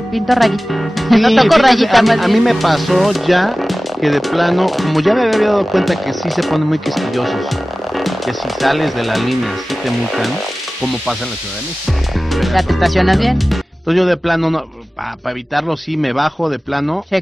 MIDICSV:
0, 0, Header, 1, 9, 480
1, 0, Start_track
1, 0, Tempo, 545455
1, 854, Time_signature, 4, 2, 24, 8
1, 11981, End_track
2, 0, Start_track
2, 0, Title_t, "Digital synth lead"
2, 0, Program_c, 0, 84
2, 376, Note_on_c, 0, 67, 82
2, 467, Note_off_c, 0, 67, 0
2, 512, Note_on_c, 0, 67, 77
2, 577, Note_off_c, 0, 67, 0
2, 1330, Note_on_c, 0, 67, 85
2, 1424, Note_off_c, 0, 67, 0
2, 1480, Note_on_c, 0, 67, 76
2, 1541, Note_off_c, 0, 67, 0
2, 1724, Note_on_c, 0, 67, 89
2, 1783, Note_off_c, 0, 67, 0
2, 1818, Note_on_c, 0, 67, 79
2, 1908, Note_off_c, 0, 67, 0
2, 2064, Note_on_c, 0, 66, 86
2, 2151, Note_off_c, 0, 66, 0
2, 2202, Note_on_c, 0, 66, 75
2, 2262, Note_off_c, 0, 66, 0
2, 10833, Note_on_c, 0, 70, 96
2, 10978, Note_off_c, 0, 70, 0
2, 11168, Note_on_c, 0, 67, 98
2, 11345, Note_off_c, 0, 67, 0
2, 11981, End_track
3, 0, Start_track
3, 0, Title_t, "Analog synth pad"
3, 0, Program_c, 1, 89
3, 0, Note_on_c, 1, 55, 77
3, 0, Note_on_c, 1, 63, 75
3, 0, Note_on_c, 1, 70, 73
3, 0, Note_on_c, 1, 78, 88
3, 2736, Note_off_c, 1, 55, 0
3, 2737, Note_off_c, 1, 63, 0
3, 2738, Note_off_c, 1, 70, 0
3, 2766, Note_off_c, 1, 78, 0
3, 2773, Note_on_c, 1, 73, 88
3, 2775, Note_on_c, 1, 55, 86
3, 2776, Note_on_c, 1, 66, 77
3, 10418, Note_off_c, 1, 73, 0
3, 10419, Note_off_c, 1, 55, 0
3, 10420, Note_off_c, 1, 66, 0
3, 11981, End_track
4, 0, Start_track
4, 0, Title_t, "Clean electric guitar"
4, 0, Program_c, 2, 27
4, 368, Note_on_c, 2, 51, 85
4, 372, Note_on_c, 2, 61, 83
4, 375, Note_on_c, 2, 66, 82
4, 378, Note_on_c, 2, 67, 80
4, 381, Note_on_c, 2, 70, 99
4, 467, Note_off_c, 2, 51, 0
4, 467, Note_off_c, 2, 61, 0
4, 467, Note_off_c, 2, 66, 0
4, 468, Note_off_c, 2, 67, 0
4, 468, Note_off_c, 2, 70, 0
4, 608, Note_on_c, 2, 51, 86
4, 610, Note_on_c, 2, 61, 78
4, 610, Note_on_c, 2, 66, 75
4, 611, Note_on_c, 2, 67, 81
4, 614, Note_on_c, 2, 70, 94
4, 760, Note_off_c, 2, 51, 0
4, 760, Note_off_c, 2, 61, 0
4, 760, Note_off_c, 2, 66, 0
4, 760, Note_off_c, 2, 67, 0
4, 761, Note_off_c, 2, 70, 0
4, 848, Note_on_c, 2, 51, 75
4, 851, Note_on_c, 2, 61, 67
4, 853, Note_on_c, 2, 66, 66
4, 855, Note_on_c, 2, 67, 67
4, 857, Note_on_c, 2, 70, 82
4, 946, Note_off_c, 2, 66, 0
4, 947, Note_off_c, 2, 51, 0
4, 947, Note_off_c, 2, 61, 0
4, 947, Note_off_c, 2, 67, 0
4, 947, Note_off_c, 2, 70, 0
4, 1229, Note_on_c, 2, 51, 84
4, 1234, Note_on_c, 2, 61, 78
4, 1238, Note_on_c, 2, 66, 78
4, 1242, Note_on_c, 2, 67, 78
4, 1246, Note_on_c, 2, 70, 96
4, 1299, Note_off_c, 2, 51, 0
4, 1300, Note_off_c, 2, 61, 0
4, 1300, Note_off_c, 2, 66, 0
4, 1300, Note_off_c, 2, 67, 0
4, 1300, Note_off_c, 2, 70, 0
4, 1813, Note_on_c, 2, 51, 76
4, 1816, Note_on_c, 2, 61, 63
4, 1816, Note_on_c, 2, 67, 63
4, 1817, Note_on_c, 2, 70, 78
4, 1818, Note_on_c, 2, 66, 63
4, 1908, Note_off_c, 2, 51, 0
4, 1908, Note_off_c, 2, 67, 0
4, 1908, Note_off_c, 2, 70, 0
4, 1909, Note_off_c, 2, 61, 0
4, 1909, Note_off_c, 2, 66, 0
4, 2195, Note_on_c, 2, 51, 83
4, 2196, Note_on_c, 2, 61, 78
4, 2196, Note_on_c, 2, 66, 75
4, 2197, Note_on_c, 2, 67, 75
4, 2200, Note_on_c, 2, 70, 93
4, 2510, Note_off_c, 2, 66, 0
4, 2510, Note_off_c, 2, 67, 0
4, 2510, Note_off_c, 2, 70, 0
4, 2511, Note_off_c, 2, 51, 0
4, 2511, Note_off_c, 2, 61, 0
4, 2528, Note_on_c, 2, 51, 88
4, 2531, Note_on_c, 2, 61, 82
4, 2533, Note_on_c, 2, 66, 80
4, 2538, Note_on_c, 2, 67, 80
4, 2540, Note_on_c, 2, 70, 101
4, 2680, Note_off_c, 2, 66, 0
4, 2680, Note_off_c, 2, 70, 0
4, 2681, Note_off_c, 2, 51, 0
4, 2681, Note_off_c, 2, 61, 0
4, 2681, Note_off_c, 2, 67, 0
4, 2771, Note_on_c, 2, 61, 75
4, 2771, Note_on_c, 2, 66, 67
4, 2775, Note_on_c, 2, 67, 67
4, 2775, Note_on_c, 2, 70, 81
4, 2866, Note_off_c, 2, 70, 0
4, 2867, Note_off_c, 2, 66, 0
4, 2867, Note_off_c, 2, 67, 0
4, 2868, Note_off_c, 2, 61, 0
4, 3153, Note_on_c, 2, 61, 85
4, 3159, Note_on_c, 2, 66, 79
4, 3164, Note_on_c, 2, 67, 79
4, 3167, Note_on_c, 2, 70, 91
4, 3221, Note_off_c, 2, 61, 0
4, 3222, Note_off_c, 2, 66, 0
4, 3222, Note_off_c, 2, 67, 0
4, 3222, Note_off_c, 2, 70, 0
4, 3729, Note_on_c, 2, 61, 70
4, 3729, Note_on_c, 2, 66, 66
4, 3733, Note_on_c, 2, 67, 66
4, 3734, Note_on_c, 2, 70, 83
4, 3826, Note_off_c, 2, 66, 0
4, 3826, Note_off_c, 2, 67, 0
4, 3826, Note_off_c, 2, 70, 0
4, 3827, Note_off_c, 2, 61, 0
4, 4206, Note_on_c, 2, 61, 88
4, 4210, Note_on_c, 2, 66, 81
4, 4214, Note_on_c, 2, 67, 81
4, 4217, Note_on_c, 2, 70, 100
4, 4306, Note_off_c, 2, 61, 0
4, 4306, Note_off_c, 2, 66, 0
4, 4306, Note_off_c, 2, 67, 0
4, 4306, Note_off_c, 2, 70, 0
4, 4443, Note_on_c, 2, 61, 85
4, 4449, Note_on_c, 2, 66, 84
4, 4452, Note_on_c, 2, 67, 79
4, 4455, Note_on_c, 2, 70, 99
4, 4599, Note_off_c, 2, 61, 0
4, 4599, Note_off_c, 2, 66, 0
4, 4599, Note_off_c, 2, 67, 0
4, 4599, Note_off_c, 2, 70, 0
4, 4685, Note_on_c, 2, 61, 79
4, 4687, Note_on_c, 2, 66, 68
4, 4687, Note_on_c, 2, 67, 73
4, 4690, Note_on_c, 2, 70, 82
4, 4784, Note_off_c, 2, 61, 0
4, 4784, Note_off_c, 2, 66, 0
4, 4784, Note_off_c, 2, 67, 0
4, 4785, Note_off_c, 2, 70, 0
4, 5067, Note_on_c, 2, 61, 89
4, 5071, Note_on_c, 2, 66, 78
4, 5075, Note_on_c, 2, 67, 79
4, 5079, Note_on_c, 2, 70, 95
4, 5138, Note_off_c, 2, 61, 0
4, 5138, Note_off_c, 2, 66, 0
4, 5138, Note_off_c, 2, 67, 0
4, 5138, Note_off_c, 2, 70, 0
4, 5651, Note_on_c, 2, 61, 77
4, 5651, Note_on_c, 2, 66, 68
4, 5656, Note_on_c, 2, 67, 73
4, 5656, Note_on_c, 2, 70, 83
4, 5747, Note_off_c, 2, 66, 0
4, 5747, Note_off_c, 2, 70, 0
4, 5748, Note_off_c, 2, 61, 0
4, 5748, Note_off_c, 2, 67, 0
4, 6125, Note_on_c, 2, 61, 93
4, 6130, Note_on_c, 2, 66, 85
4, 6133, Note_on_c, 2, 67, 83
4, 6139, Note_on_c, 2, 70, 102
4, 6225, Note_off_c, 2, 67, 0
4, 6226, Note_off_c, 2, 61, 0
4, 6226, Note_off_c, 2, 66, 0
4, 6226, Note_off_c, 2, 70, 0
4, 6370, Note_on_c, 2, 61, 91
4, 6370, Note_on_c, 2, 66, 82
4, 6373, Note_on_c, 2, 67, 81
4, 6374, Note_on_c, 2, 70, 98
4, 6520, Note_off_c, 2, 66, 0
4, 6520, Note_off_c, 2, 70, 0
4, 6521, Note_off_c, 2, 61, 0
4, 6521, Note_off_c, 2, 67, 0
4, 6607, Note_on_c, 2, 61, 79
4, 6610, Note_on_c, 2, 66, 69
4, 6612, Note_on_c, 2, 67, 70
4, 6615, Note_on_c, 2, 70, 87
4, 6706, Note_off_c, 2, 61, 0
4, 6706, Note_off_c, 2, 66, 0
4, 6706, Note_off_c, 2, 67, 0
4, 6706, Note_off_c, 2, 70, 0
4, 6987, Note_on_c, 2, 61, 86
4, 6989, Note_on_c, 2, 66, 80
4, 6992, Note_on_c, 2, 67, 84
4, 6994, Note_on_c, 2, 70, 95
4, 7057, Note_off_c, 2, 61, 0
4, 7057, Note_off_c, 2, 66, 0
4, 7057, Note_off_c, 2, 67, 0
4, 7057, Note_off_c, 2, 70, 0
4, 7569, Note_on_c, 2, 61, 79
4, 7573, Note_on_c, 2, 66, 67
4, 7573, Note_on_c, 2, 67, 69
4, 7577, Note_on_c, 2, 70, 89
4, 7667, Note_off_c, 2, 61, 0
4, 7667, Note_off_c, 2, 67, 0
4, 7667, Note_off_c, 2, 70, 0
4, 7668, Note_off_c, 2, 66, 0
4, 8048, Note_on_c, 2, 61, 93
4, 8051, Note_on_c, 2, 66, 84
4, 8053, Note_on_c, 2, 67, 88
4, 8058, Note_on_c, 2, 70, 97
4, 8146, Note_off_c, 2, 67, 0
4, 8146, Note_off_c, 2, 70, 0
4, 8147, Note_off_c, 2, 61, 0
4, 8147, Note_off_c, 2, 66, 0
4, 8293, Note_on_c, 2, 61, 97
4, 8295, Note_on_c, 2, 66, 89
4, 8296, Note_on_c, 2, 67, 82
4, 8297, Note_on_c, 2, 70, 103
4, 8442, Note_off_c, 2, 61, 0
4, 8442, Note_off_c, 2, 66, 0
4, 8442, Note_off_c, 2, 67, 0
4, 8442, Note_off_c, 2, 70, 0
4, 8532, Note_on_c, 2, 61, 82
4, 8535, Note_on_c, 2, 66, 70
4, 8535, Note_on_c, 2, 67, 72
4, 8538, Note_on_c, 2, 70, 88
4, 8628, Note_off_c, 2, 61, 0
4, 8628, Note_off_c, 2, 66, 0
4, 8628, Note_off_c, 2, 67, 0
4, 8628, Note_off_c, 2, 70, 0
4, 8915, Note_on_c, 2, 61, 94
4, 8916, Note_on_c, 2, 66, 84
4, 8918, Note_on_c, 2, 67, 84
4, 8919, Note_on_c, 2, 70, 98
4, 8980, Note_off_c, 2, 66, 0
4, 8981, Note_off_c, 2, 61, 0
4, 8981, Note_off_c, 2, 67, 0
4, 8981, Note_off_c, 2, 70, 0
4, 10450, Note_on_c, 2, 61, 79
4, 10455, Note_on_c, 2, 66, 76
4, 10458, Note_on_c, 2, 67, 73
4, 10462, Note_on_c, 2, 70, 85
4, 10548, Note_off_c, 2, 61, 0
4, 10548, Note_off_c, 2, 67, 0
4, 10548, Note_off_c, 2, 70, 0
4, 10549, Note_off_c, 2, 66, 0
4, 10833, Note_on_c, 2, 61, 93
4, 10836, Note_on_c, 2, 66, 86
4, 10840, Note_on_c, 2, 67, 82
4, 10843, Note_on_c, 2, 70, 103
4, 10900, Note_off_c, 2, 66, 0
4, 10900, Note_off_c, 2, 67, 0
4, 10900, Note_off_c, 2, 70, 0
4, 10901, Note_off_c, 2, 61, 0
4, 11409, Note_on_c, 2, 61, 74
4, 11413, Note_on_c, 2, 66, 68
4, 11417, Note_on_c, 2, 67, 72
4, 11422, Note_on_c, 2, 70, 82
4, 11507, Note_off_c, 2, 66, 0
4, 11507, Note_off_c, 2, 67, 0
4, 11507, Note_off_c, 2, 70, 0
4, 11508, Note_off_c, 2, 61, 0
4, 11890, Note_on_c, 2, 61, 91
4, 11893, Note_on_c, 2, 66, 85
4, 11893, Note_on_c, 2, 70, 100
4, 11894, Note_on_c, 2, 67, 88
4, 11981, Note_off_c, 2, 61, 0
4, 11981, Note_off_c, 2, 66, 0
4, 11981, Note_off_c, 2, 67, 0
4, 11981, Note_off_c, 2, 70, 0
4, 11981, End_track
5, 0, Start_track
5, 0, Title_t, "Slap bass"
5, 0, Program_c, 3, 36
5, 10694, Note_on_c, 3, 39, 95
5, 11159, Note_off_c, 3, 39, 0
5, 11173, Note_on_c, 3, 39, 96
5, 11534, Note_off_c, 3, 39, 0
5, 11557, Note_on_c, 3, 37, 92
5, 11879, Note_off_c, 3, 37, 0
5, 11981, End_track
6, 0, Start_track
6, 0, Title_t, "Wobble bass"
6, 0, Program_c, 4, 39
6, 2771, Note_on_c, 4, 27, 92
6, 2997, Note_off_c, 4, 27, 0
6, 3016, Note_on_c, 4, 27, 93
6, 3480, Note_off_c, 4, 27, 0
6, 3493, Note_on_c, 4, 27, 95
6, 3854, Note_off_c, 4, 27, 0
6, 3876, Note_on_c, 4, 37, 97
6, 4198, Note_off_c, 4, 37, 0
6, 4692, Note_on_c, 4, 31, 98
6, 5398, Note_off_c, 4, 31, 0
6, 5410, Note_on_c, 4, 27, 99
6, 5772, Note_off_c, 4, 27, 0
6, 6034, Note_on_c, 4, 37, 92
6, 6597, Note_off_c, 4, 37, 0
6, 6610, Note_on_c, 4, 27, 97
6, 6836, Note_off_c, 4, 27, 0
6, 6849, Note_on_c, 4, 27, 94
6, 7316, Note_off_c, 4, 27, 0
6, 7329, Note_on_c, 4, 27, 103
6, 7692, Note_off_c, 4, 27, 0
6, 7716, Note_on_c, 4, 37, 99
6, 8038, Note_off_c, 4, 37, 0
6, 8536, Note_on_c, 4, 31, 99
6, 9239, Note_off_c, 4, 31, 0
6, 10454, Note_on_c, 4, 27, 101
6, 10679, Note_off_c, 4, 27, 0
6, 11981, End_track
7, 0, Start_track
7, 0, Title_t, "Impact"
7, 0, Program_c, 5, 103
7, 10455, Note_on_c, 5, 60, 74
7, 11981, Note_off_c, 5, 60, 0
7, 11981, End_track
8, 0, Start_track
8, 0, Title_t, "Riser"
8, 0, Program_c, 6, 103
8, 0, Note_on_c, 6, 60, 73
8, 2774, Note_off_c, 6, 60, 0
8, 2775, Note_on_c, 6, 60, 79
8, 10455, Note_off_c, 6, 60, 0
8, 11981, End_track
9, 0, Start_track
9, 0, Title_t, "Drums"
9, 275, Note_on_c, 9, 42, 33
9, 363, Note_off_c, 9, 42, 0
9, 373, Note_on_c, 9, 42, 72
9, 461, Note_off_c, 9, 42, 0
9, 517, Note_on_c, 9, 42, 33
9, 605, Note_off_c, 9, 42, 0
9, 855, Note_on_c, 9, 42, 75
9, 943, Note_off_c, 9, 42, 0
9, 1334, Note_on_c, 9, 42, 75
9, 1422, Note_off_c, 9, 42, 0
9, 1477, Note_on_c, 9, 42, 51
9, 1565, Note_off_c, 9, 42, 0
9, 1719, Note_on_c, 9, 42, 50
9, 1807, Note_off_c, 9, 42, 0
9, 1816, Note_on_c, 9, 42, 78
9, 1904, Note_off_c, 9, 42, 0
9, 1958, Note_on_c, 9, 42, 36
9, 2046, Note_off_c, 9, 42, 0
9, 2296, Note_on_c, 9, 42, 78
9, 2384, Note_off_c, 9, 42, 0
9, 2437, Note_on_c, 9, 42, 36
9, 2525, Note_off_c, 9, 42, 0
9, 2678, Note_on_c, 9, 42, 35
9, 2766, Note_off_c, 9, 42, 0
9, 2773, Note_on_c, 9, 42, 80
9, 2861, Note_off_c, 9, 42, 0
9, 3252, Note_on_c, 9, 38, 118
9, 3252, Note_on_c, 9, 42, 78
9, 3340, Note_off_c, 9, 38, 0
9, 3340, Note_off_c, 9, 42, 0
9, 3396, Note_on_c, 9, 42, 54
9, 3484, Note_off_c, 9, 42, 0
9, 3633, Note_on_c, 9, 37, 52
9, 3721, Note_off_c, 9, 37, 0
9, 3733, Note_on_c, 9, 42, 76
9, 3821, Note_off_c, 9, 42, 0
9, 3972, Note_on_c, 9, 37, 37
9, 4060, Note_off_c, 9, 37, 0
9, 4118, Note_on_c, 9, 42, 34
9, 4165, Note_off_c, 9, 42, 0
9, 4165, Note_on_c, 9, 42, 30
9, 4211, Note_off_c, 9, 42, 0
9, 4211, Note_on_c, 9, 38, 119
9, 4211, Note_on_c, 9, 42, 81
9, 4285, Note_off_c, 9, 42, 0
9, 4285, Note_on_c, 9, 42, 20
9, 4299, Note_off_c, 9, 38, 0
9, 4355, Note_off_c, 9, 42, 0
9, 4355, Note_on_c, 9, 42, 37
9, 4443, Note_off_c, 9, 42, 0
9, 4689, Note_on_c, 9, 42, 78
9, 4777, Note_off_c, 9, 42, 0
9, 5170, Note_on_c, 9, 38, 124
9, 5170, Note_on_c, 9, 42, 81
9, 5258, Note_off_c, 9, 38, 0
9, 5258, Note_off_c, 9, 42, 0
9, 5555, Note_on_c, 9, 37, 49
9, 5555, Note_on_c, 9, 42, 53
9, 5643, Note_off_c, 9, 37, 0
9, 5643, Note_off_c, 9, 42, 0
9, 5653, Note_on_c, 9, 42, 79
9, 5741, Note_off_c, 9, 42, 0
9, 6035, Note_on_c, 9, 37, 36
9, 6035, Note_on_c, 9, 42, 36
9, 6123, Note_off_c, 9, 37, 0
9, 6123, Note_off_c, 9, 42, 0
9, 6135, Note_on_c, 9, 38, 122
9, 6135, Note_on_c, 9, 42, 83
9, 6223, Note_off_c, 9, 38, 0
9, 6223, Note_off_c, 9, 42, 0
9, 6279, Note_on_c, 9, 42, 38
9, 6367, Note_off_c, 9, 42, 0
9, 6611, Note_on_c, 9, 42, 83
9, 6612, Note_on_c, 9, 36, 115
9, 6699, Note_off_c, 9, 42, 0
9, 6700, Note_off_c, 9, 36, 0
9, 7093, Note_on_c, 9, 38, 127
9, 7093, Note_on_c, 9, 42, 85
9, 7181, Note_off_c, 9, 38, 0
9, 7181, Note_off_c, 9, 42, 0
9, 7236, Note_on_c, 9, 42, 51
9, 7324, Note_off_c, 9, 42, 0
9, 7477, Note_on_c, 9, 37, 51
9, 7477, Note_on_c, 9, 42, 56
9, 7565, Note_off_c, 9, 37, 0
9, 7565, Note_off_c, 9, 42, 0
9, 7569, Note_on_c, 9, 42, 81
9, 7657, Note_off_c, 9, 42, 0
9, 7811, Note_on_c, 9, 37, 35
9, 7814, Note_on_c, 9, 36, 113
9, 7899, Note_off_c, 9, 37, 0
9, 7902, Note_off_c, 9, 36, 0
9, 7955, Note_on_c, 9, 42, 36
9, 8043, Note_off_c, 9, 42, 0
9, 8053, Note_on_c, 9, 38, 127
9, 8053, Note_on_c, 9, 42, 83
9, 8141, Note_off_c, 9, 38, 0
9, 8141, Note_off_c, 9, 42, 0
9, 8196, Note_on_c, 9, 42, 38
9, 8284, Note_off_c, 9, 42, 0
9, 8295, Note_on_c, 9, 36, 112
9, 8383, Note_off_c, 9, 36, 0
9, 8536, Note_on_c, 9, 36, 116
9, 8536, Note_on_c, 9, 42, 80
9, 8624, Note_off_c, 9, 36, 0
9, 8624, Note_off_c, 9, 42, 0
9, 8681, Note_on_c, 9, 42, 34
9, 8699, Note_off_c, 9, 42, 0
9, 8699, Note_on_c, 9, 42, 28
9, 8745, Note_off_c, 9, 42, 0
9, 8745, Note_on_c, 9, 42, 24
9, 8833, Note_off_c, 9, 42, 0
9, 9014, Note_on_c, 9, 38, 124
9, 9014, Note_on_c, 9, 42, 80
9, 9102, Note_off_c, 9, 38, 0
9, 9102, Note_off_c, 9, 42, 0
9, 9158, Note_on_c, 9, 42, 24
9, 9181, Note_off_c, 9, 42, 0
9, 9181, Note_on_c, 9, 42, 27
9, 9204, Note_off_c, 9, 42, 0
9, 9204, Note_on_c, 9, 42, 28
9, 9230, Note_off_c, 9, 42, 0
9, 9230, Note_on_c, 9, 42, 32
9, 9253, Note_off_c, 9, 42, 0
9, 9253, Note_on_c, 9, 42, 37
9, 9288, Note_off_c, 9, 42, 0
9, 9288, Note_on_c, 9, 42, 41
9, 9324, Note_off_c, 9, 42, 0
9, 9324, Note_on_c, 9, 42, 44
9, 9359, Note_off_c, 9, 42, 0
9, 9359, Note_on_c, 9, 42, 46
9, 9396, Note_off_c, 9, 42, 0
9, 9396, Note_on_c, 9, 37, 50
9, 9396, Note_on_c, 9, 42, 54
9, 9484, Note_off_c, 9, 37, 0
9, 9484, Note_off_c, 9, 42, 0
9, 10456, Note_on_c, 9, 36, 112
9, 10456, Note_on_c, 9, 49, 106
9, 10544, Note_off_c, 9, 36, 0
9, 10544, Note_off_c, 9, 49, 0
9, 10596, Note_on_c, 9, 42, 57
9, 10684, Note_off_c, 9, 42, 0
9, 10837, Note_on_c, 9, 42, 66
9, 10925, Note_off_c, 9, 42, 0
9, 10934, Note_on_c, 9, 38, 120
9, 11022, Note_off_c, 9, 38, 0
9, 11078, Note_on_c, 9, 42, 56
9, 11166, Note_off_c, 9, 42, 0
9, 11316, Note_on_c, 9, 37, 54
9, 11316, Note_on_c, 9, 42, 70
9, 11404, Note_off_c, 9, 37, 0
9, 11404, Note_off_c, 9, 42, 0
9, 11557, Note_on_c, 9, 42, 39
9, 11645, Note_off_c, 9, 42, 0
9, 11656, Note_on_c, 9, 37, 40
9, 11744, Note_off_c, 9, 37, 0
9, 11797, Note_on_c, 9, 42, 68
9, 11798, Note_on_c, 9, 36, 60
9, 11885, Note_off_c, 9, 42, 0
9, 11886, Note_off_c, 9, 36, 0
9, 11893, Note_on_c, 9, 38, 123
9, 11981, Note_off_c, 9, 38, 0
9, 11981, End_track
0, 0, End_of_file